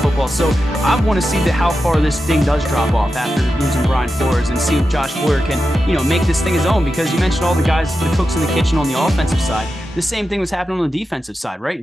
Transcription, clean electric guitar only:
\new Staff \with { instrumentName = "Clean electric guitar" } { \time 4/4 \key d \dorian \tempo 4 = 126 <b, g a b d'>16 r8 <b, g a b d'>4 <b, g a b d'>8. r16 <b, g a b e'>16 <b, g b d'>16 r8. | <f a d' e'>16 r8 <f a d' e''>4 <f a d' e'>8. r16 <f a d' f'>16 <a d' e'>16 r8. | <f a d' e'>16 r8 <f a d' e''>4 <f a d' e'>8. r16 <f a d' f'>16 e'16 r8. | <e g b e'>16 r8 <e g b e'>4 <e g b e'>8. r16 <e g b g'>16 <e g b d'>16 r8. |
<e g b e'>16 r8 <e g b e'>4 <e g b e'>8. r16 <e g b g'>16 <e d'>16 r16 <e a c' e'>8 | r1 | }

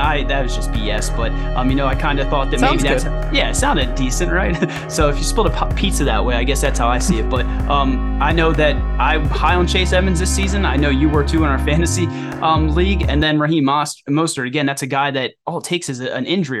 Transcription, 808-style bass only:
\new Staff \with { instrumentName = "808-style bass" } { \clef bass \time 4/4 \key aes \mixolydian \tempo 4 = 127 ees,,4. ees,,4 ees,,4 ees,,8 | ees,,2.~ ees,,8 ees,,8 | ees,,4 bes,,8 r4 ees,,4 ees,,8 | aes,,2.~ aes,,8 aes,,8 |
aes,,4. aes,,4 aes,,4 aes,,8 | des,2.~ des,8 des,8 | des,4 aes,8 r4 des,4 des,8 | }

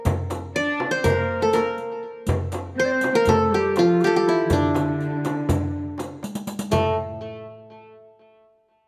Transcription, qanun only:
\new Staff \with { instrumentName = "Qanun" } { \time 9/8 \tempo 4. = 81 r4 d''8. c''16 bes'8. a'16 bes'8 r4 | r4 c''8. bes'16 a'8 g'8 f'8 g'32 a'32 g'16 e'8 | d'2.~ d'8 r4 | a8 r1 | }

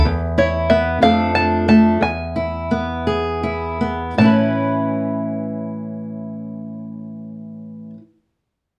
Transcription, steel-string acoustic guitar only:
\new Staff \with { instrumentName = "Steel-string acoustic guitar" } { \time 6/8 \key a \major \tempo 4. = 52 << { r8 e'8 b8 <f a d' a'>8 d'8 a8 | r8 e'8 b8 gis'8 e'8 b8 | <e cis' e' b'>2.~ | <e cis' e' b'>2. | } \\ { e,4. f,4. | e,2. | a,2.~ | a,2. | } >> }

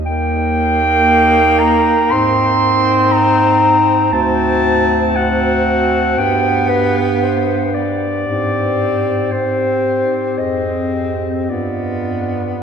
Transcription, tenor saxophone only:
\new Staff \with { instrumentName = "Tenor saxophone" } { \time 4/4 \key aes \lydian \tempo 4 = 58 bes2 c'2 | c'4 c'4 b4.~ b16 r16 | c'4 c'4 c'4 b4 | }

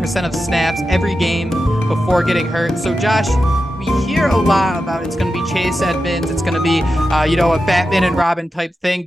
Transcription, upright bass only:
\new Staff \with { instrumentName = "Upright bass" } { \clef bass \time 4/4 \key f \mixolydian \tempo 4 = 204 g,,4. d,4. f,4~ | f,4. a,4. bes,4~ | bes,4. g,4. c,4 | r4 c,8 r8 f,8 f,8 f,8 r8 |
r4. f,4. des,4~ | des,4. ges,4. b,,4~ | b,,4. fis,4. des,4 | }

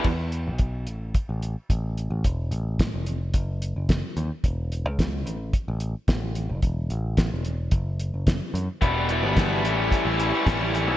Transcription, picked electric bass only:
\new Staff \with { instrumentName = "Picked electric bass" } { \clef bass \time 4/4 \key e \dorian \tempo 4 = 110 e,8. b,,8. a,,8 r16 a,,8 r16 a,,8. a,,16 | e,,8 a,,8. f,,8. fis,,8. fis,,8 r16 dis,16 r16 | e,,8. cis,8. a,,8 r16 a,,8 r16 a,,8. fis,,16 | e,,8 a,,8. e,,8. fis,,8. fis,,8 r16 fis,16 r16 |
e,,8. g,,8. a,,8 r16 a,,8 r16 a,,8. b,,16 | }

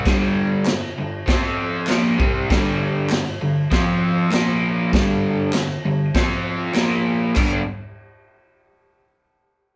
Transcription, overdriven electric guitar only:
\new Staff \with { instrumentName = "Overdriven electric guitar" } { \clef bass \time 4/4 \key f \lydian \tempo 4 = 98 <g, d g>4 <g, d>8 <g, d>8 <f c' f'>4 <bes, f bes>8 <c g c'>8 | <g, d g>4 <g, d>8 <g, d>8 <f c' f'>4 <bes, f bes>4 | <g, d g>4 <g, d>8 <g, d>8 <f c' f'>4 <bes, f bes>4 | <g, d g b d'>8 r2. r8 | }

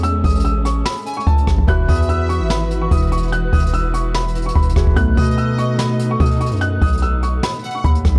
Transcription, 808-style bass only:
\new Staff \with { instrumentName = "808-style bass" } { \clef bass \time 4/4 \key e \major \tempo 4 = 146 e,8 a,,4. r4 cis,8 a,,16 a,,16 | e,,8 e,4~ e,16 gis,,4~ gis,,16 e,,4~ | e,,8 e,,2~ e,,8 e,,8 e,,16 e,,16 | b,,8 b,2~ b,8 b,8. fis,16~ |
fis,8 b,,4. r4 dis,8 b,,16 r16 | }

